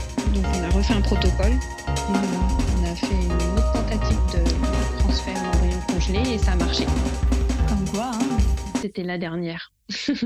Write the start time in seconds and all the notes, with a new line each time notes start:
Already playing: G#3 A#3 C#4 F4 A#5
0.09 closed hi-hat
0.18 snare, closed hi-hat
0.27 kick
0.35 closed hi-hat
0.44 C#2 C#4 G#4 A#4 F5
0.53 closed hi-hat
0.71 kick, closed hi-hat
0.80 closed hi-hat
0.89 A#1, snare, closed hi-hat
1.07 closed hi-hat
1.16 C#2 C#4 G#4 A#4 F5
1.25 A#1, kick, closed hi-hat
1.43 kick, closed hi-hat
1.52 closed hi-hat
1.61 closed hi-hat
1.70 closed hi-hat
1.78 closed hi-hat
1.87 C#2 C#4 G#4 A#4 F5
1.96 closed hi-hat
2.14 C#4 G#4 A#4 F5, snare, closed hi-hat
2.23 snare, closed hi-hat
2.28 snare, closed hi-hat
2.32 snare, closed hi-hat
2.41 kick
2.49 F1, closed hi-hat
2.59 snare, closed hi-hat
2.67 G#1 G#3 B3 D#4 F#4, kick, closed hi-hat
2.77 closed hi-hat
2.85 closed hi-hat
2.95 closed hi-hat
3.03 snare, closed hi-hat
3.12 kick
3.21 closed hi-hat
3.30 B1 B3 F#4 G#4 D#5
3.40 closed hi-hat
3.57 D#5, kick, closed hi-hat
3.65 closed hi-hat
3.75 G#1, snare, closed hi-hat
3.92 closed hi-hat
4.01 B1 B3 F#4 G#4 D#5
4.10 G#1, kick, closed hi-hat
4.28 closed hi-hat
4.37 kick
4.46 snare, closed hi-hat
4.55 kick
4.63 D#5, snare, closed hi-hat
4.73 B1 B3 F#4 G#4 D#5, snare, closed hi-hat
4.78 snare, closed hi-hat
4.82 closed hi-hat
5.00 kick, closed hi-hat
5.09 snare
5.19 closed hi-hat
5.27 snare
5.35 G#5, snare, closed hi-hat
5.44 B3 F#4 G#4 D#5
5.53 C2 A#3 C4 G4, kick, closed hi-hat
5.62 closed hi-hat
5.71 closed hi-hat
5.81 closed hi-hat
5.88 snare, closed hi-hat
5.98 kick
6.07 closed hi-hat
6.16 D#2 D#3 A#3 C4 G4
6.24 closed hi-hat
6.42 kick, closed hi-hat
6.51 closed hi-hat
6.59 C2, snare, closed hi-hat
6.78 snare, closed hi-hat
6.87 D#2 D#3 A#3 C4 G4, snare, closed hi-hat
6.96 C2, snare, closed hi-hat
7.05 snare, closed hi-hat
7.14 closed hi-hat
7.23 kick
7.32 snare, closed hi-hat
7.41 kick
7.49 snare, closed hi-hat
7.59 D#2 D#3 A#3 C4 G4, kick
7.68 closed hi-hat
7.77 closed hi-hat
7.86 closed hi-hat
7.94 closed hi-hat
8.03 closed hi-hat
8.13 closed hi-hat
8.20 snare, closed hi-hat
8.30 D#3 A#3 C4 G4, closed hi-hat
8.38 F1 G#3 C4 D#4 F4, kick, closed hi-hat
8.48 closed hi-hat
8.57 closed hi-hat
8.66 closed hi-hat
8.75 snare, closed hi-hat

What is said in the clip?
Donc, on a refait un protocole. On a fait une autre tentative de transfert d'embryon congelé et ça a marché. Comme quoi, hein. C'était la dernière.